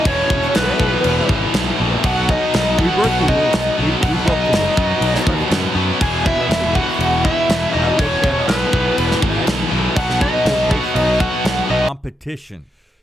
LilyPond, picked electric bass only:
\new Staff \with { instrumentName = "Picked electric bass" } { \clef bass \time 4/4 \key e \lydian \tempo 4 = 121 e,,8 e,,8 b,,8 b,,8 e,,8 gis,,8 b,,8 ais,,8 | b,,4 b,,4 b,,4 b,,8 b,,8 | b,,8 b,,8 fis,,8 fis,8 b,,8 dis,8 fis,8 fis,8 | e,,4 e,,4 e,,4 e,,8 e,,8 |
e,,8 e,,8 b,,8 b,,8 e,,8 gis,,8 b,,8 b,,8 | b,,4 b,,4 b,,4 b,,8 b,,8 | }